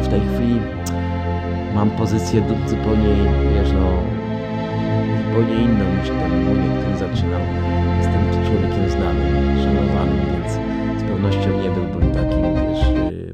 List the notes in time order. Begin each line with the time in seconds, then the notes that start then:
Already playing: C2 G3 C4 D#4 G4 D#5
0.80 F1 F2 A3 F4 A4 F5
2.41 C#2 C#3 G#3 C#4 G#4
4.01 A1 A2 C4 E4 A4 E5
5.61 C2 C3 D#4 G4 D#5
7.20 F1 F2 A3 C4 F4 A4 F5
8.82 C#2 G#3 C#4 G#4
10.42 A1 A2 C4 E4 A4 E5
11.21 G1 G2 B3 D4 F4 B4 F5
12.01 C2 C3 D#4 G4 C5 G5, taiko, impact
12.15 C3 C5 D#5
12.28 C2 C3 C5
12.42 C3 G4 C5
12.55 C2 C3 C5 D#5
12.81 C2 C3 D#4 G4 C5, taiko
12.95 C3 C5 D#5
13.08 C5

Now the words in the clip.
w tej chwili mam pozycję zupełnie, wiesz, no, zupełnie inną niż ten Muniek, który zaczynał. Jestem tu człowiekiem znanym, szanowanym, więc z pewnością nie byłbym takim, wiesz, y,